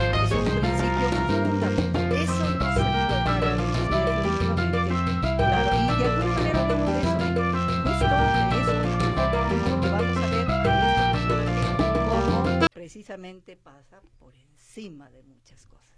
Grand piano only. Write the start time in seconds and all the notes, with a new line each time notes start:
Already playing: F3
0.00 F4 F5
0.31 G#3 G#4 C5
0.63 F3 F4 F5
0.79 F3 F4 F5
0.96 F3 F4 F5
1.29 A#3 A#4 C5
1.62 A#3 A#4 C5
1.95 F3 F4 F5
2.28 C4 C5 C6
2.61 E4 E5 E6
2.94 A#3 A#4 A#5
3.26 D4 D5 D6
3.42 D3 D4 D5
3.58 F3 F4 F5
3.92 E3 E4 E5
4.24 G3 G4 G5
4.57 F4 F5 F6
4.90 C4 C5 C6
5.23 E4 E5 E6
5.56 A#3 A#4 A#5
5.88 D4 D5 D6
6.05 D3 D4 D5
6.21 F3 F4 F5
6.54 E3 E4 E5
6.87 G3 G4 G5
7.20 F4 F5 F6
7.53 C4 C5 C6
7.86 E4 E5 E6
8.19 A#3 A#4 A#5
8.51 D4 D5 D6
8.69 D3 D4 D5
8.84 F3 F4 F5
9.17 E3 E4 E5
9.51 G3 G4 G5
9.83 F4 F5 F6
10.16 C4 C5 C6
10.49 E4 E5 E6
10.81 A#3 A#4 A#5
11.13 D4 D5 D6
11.31 D3 D4 D5
11.47 F3 F4 F5
11.80 E3 E4 E5
12.13 G3 G4 G5
12.46 F4 F5 F6